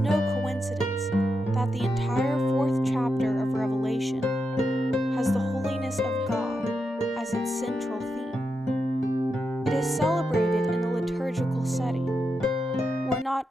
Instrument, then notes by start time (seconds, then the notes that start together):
steel-string acoustic guitar
0.08 G2 D5
0.80 A#4
1.12 G2
1.46 A2
1.80 A#2 G4
2.16 C3 C4 G4 C5
2.86 G4
3.20 C4
3.55 G4
4.22 C3 C5
4.57 C4 A#4
4.93 C5
5.26 G2
5.64 D#5
5.98 C5
6.29 A#3 D4 D5
6.63 A#3 A#4
7.01 A#4
7.32 A#3 G4
7.67 D4
8.00 D4
8.33 C3
8.67 C4
9.03 G4
9.34 C3
9.66 D3 A#4
10.01 D#3 C5
10.34 F3 A4
10.68 F4
11.02 F4
11.37 C3
11.73 C5
12.07 A4
12.40 C3 C5
12.74 C4
12.79 D#5
13.12 F5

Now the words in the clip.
no coincidence that the entire fourth chapter of Revelation has the holiness of God as its central theme. It is celebrated in a liturgical setting where not